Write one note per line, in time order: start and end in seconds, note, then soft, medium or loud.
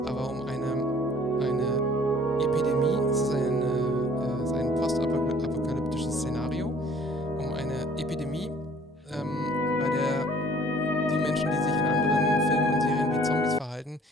0.02 4.40 C#2 medium
0.02 4.33 G#3 medium
0.02 4.34 B3 medium
0.02 4.34 C#5 medium
0.57 1.06 E4 medium
1.09 1.61 F#4 medium
1.61 2.14 G#4 medium
2.15 2.96 A#4 medium
2.96 3.24 G#4 medium
3.24 4.09 F#4 medium
4.09 4.37 E4 medium
4.36 8.78 D#2 medium
4.36 5.52 G#3 medium
4.36 5.37 B3 soft
4.36 5.53 E4 medium
4.36 5.36 B4 medium
5.53 6.40 G#3 soft
5.53 6.70 B3 soft
5.53 7.91 D#4 soft
5.53 6.11 B4 soft
6.12 6.50 C#5 soft
6.71 8.74 G3 soft
6.71 8.78 A#3 medium
6.71 8.74 D#5 medium
9.11 13.59 G#1 medium
9.11 10.24 B3 medium
9.11 10.24 D#4 medium
9.11 10.29 B4 medium
10.28 11.44 B3 medium
10.28 11.44 D#4 medium
10.28 11.48 D#5 medium
11.46 13.59 B3 medium
11.46 12.02 B3 medium
11.46 13.59 D#4 medium
11.46 13.09 G#5 loud
12.00 13.59 G#3 medium
13.10 13.59 F#5 medium